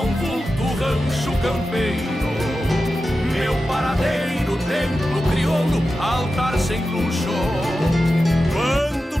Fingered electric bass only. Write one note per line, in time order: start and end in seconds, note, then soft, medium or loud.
0.76 1.21 D1 loud
1.25 2.33 F1 medium
2.37 2.66 D1 loud
2.68 3.28 E1 medium
3.33 3.77 D1 loud
3.81 4.89 F1 medium
4.92 5.22 D1 loud
5.25 5.85 E1 loud
5.89 6.34 D1 loud
6.37 7.45 F1 loud
7.49 7.79 D1 loud
7.81 8.41 E1 medium
8.45 8.78 D1 loud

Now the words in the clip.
um vulto rancho campeiro. Meu paradeiro, templo crioulo, altar sem luxo. Quanto